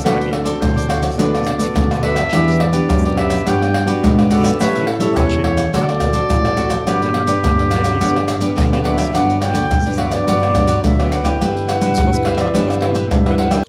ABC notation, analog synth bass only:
X:1
M:4/4
L:1/16
Q:1/4=106
K:G
V:1 name="Analog synth bass" clef=bass
D,,4 D,,4 D,,4 D,,4 | E,,4 F,,4 G,,4 _A,,4 | A,,4 E,,4 D,,4 A,,,4 | G,,,4 G,,,4 G,,,4 D,,4 |
G,,,3 D,, G,,,4 G,,,4 D,,3 D,, | G,,,3 G,, G,,,4 G,,,4 G,,3 G,, |]